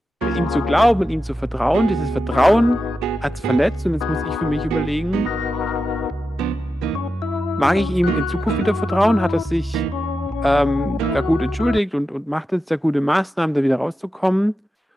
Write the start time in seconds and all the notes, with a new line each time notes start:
0.21 C#2 F#3 A#3 C#4 F4 G#4
1.04 A#1
1.74 B3 F#4 G#4
1.88 C#2
2.31 B3 D#4 F#4 G#4
2.73 G#1
3.02 B3 F#4 G#4
3.43 G#2 B3 F#4 G#4
3.57 C#2
4.01 B3 D#4 F#4 G#4
4.28 C#2
4.42 G#1
4.71 B3 F#4 G#4
5.13 F#3 B3 D#4
5.25 G#1 B3 D#4 F#4 A#4
6.10 C#2
6.39 F3 B3 D4
6.82 E3 A#3 D#4
6.93 F#2 C#4
7.22 E4
7.63 F2 E4
7.76 C#2 C#4
8.04 E3 A#3 F#4
8.08 D#4
8.48 E3 A#3 D#4 E4
8.61 F#2 F#4
8.90 E4
9.04 E4
9.45 C#2
9.74 E3 A#3 D#4
9.87 E2
9.92 C#4
10.29 A#1 C#4
10.99 E3 A#3 D#4 E4
11.14 C#2 F#4
11.59 E4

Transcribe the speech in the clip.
ihm zu glauben und ihm zu vertrauen, dieses Vertrauen hat es verletzt und jetzt muss ich für mich überlegen, mag ich ihm in Zukunft wieder vertrauen? Hat er sich ähm, da gut entschuldigt und, und macht jetzt da gute Maßnahmen, da wieder rauszukommen?